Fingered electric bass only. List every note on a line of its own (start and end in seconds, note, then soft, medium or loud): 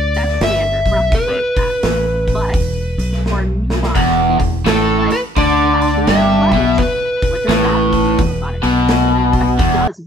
0.00 0.37 D2 medium
0.40 0.82 G1 medium
0.86 1.10 B1 medium
1.83 2.50 A1 medium
2.54 2.96 E1 medium
2.98 3.91 B1 medium
3.96 4.37 E1 medium
4.40 4.65 E1 medium
4.66 5.07 A1 medium
5.37 6.04 D2 medium
6.07 6.49 G1 medium
6.52 6.77 B1 medium
7.48 8.15 A1 medium
8.19 8.60 E1 medium
8.64 9.56 B1 medium
9.59 9.88 E1 medium